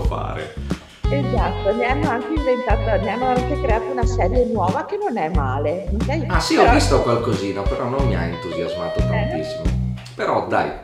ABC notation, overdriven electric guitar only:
X:1
M:4/4
L:1/16
Q:"Swing 16ths" 1/4=91
K:G#m
V:1 name="Overdriven electric guitar"
z6 G F G6 B2 | c2 B G F6 z6 | z6 B G B6 c2 | c2 B c d6 z6 |]